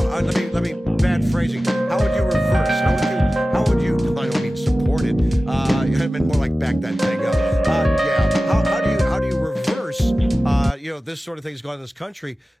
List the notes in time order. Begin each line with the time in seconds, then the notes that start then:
Already playing: F3 G3 A#3 A#4 C5
0.00 kick
0.20 G1, snare
0.31 muted fretless electric bass stroke, closed hi-hat
0.36 snare, clap
0.54 A#1
0.65 closed hi-hat
0.86 A1
0.99 G#1 C3 G3 A#3, kick, closed hi-hat
1.32 closed hi-hat
1.56 snare
1.65 C5, snare, clap, closed hi-hat
1.88 C#5
1.99 D#5, kick, snare, closed hi-hat
2.19 kick
2.31 G#1 D#5, closed hi-hat
2.52 G5, kick
2.66 C3 G3 A#3 G5, closed hi-hat
2.85 F1, kick, snare
2.98 muted fretless electric bass stroke, closed hi-hat
3.02 snare, clap
3.20 G1, kick
3.32 C5, closed hi-hat
3.53 B1
3.66 A#1 D3 G#3 B3 A#4, kick, closed hi-hat
3.99 closed hi-hat
4.22 snare
4.32 snare, clap, closed hi-hat
4.66 D3 G#3 B3, kick, closed hi-hat
4.86 kick
4.98 A#1, closed hi-hat
5.19 kick
5.31 kick, closed hi-hat
5.54 F1
5.65 A#1 D3 G#3, closed hi-hat
5.70 C4, snare, clap
5.87 D2
5.99 closed hi-hat
6.20 E2
6.33 D#2, kick, closed hi-hat
6.66 F3 G3 C#4, closed hi-hat
6.90 snare
6.99 C5, snare, clap, closed hi-hat
7.19 C#5
7.32 D#5, kick, snare, closed hi-hat
7.52 kick
7.63 D#2 D5 D#5, closed hi-hat
7.85 C#5, kick
7.98 D#5, closed hi-hat
8.18 G#1, kick, snare
8.31 F3 G3 C#4, muted fretless electric bass stroke, closed hi-hat
8.35 snare, clap
8.53 A#1, kick
8.60 D5
8.65 D#5, closed hi-hat
8.86 C#2
8.99 C2 C5, kick, closed hi-hat
9.31 closed hi-hat
9.55 snare
9.64 snare, clap, closed hi-hat
9.98 F3 G3 A#3, kick, closed hi-hat
10.18 kick
10.30 C2, closed hi-hat
10.51 kick
10.64 kick, closed hi-hat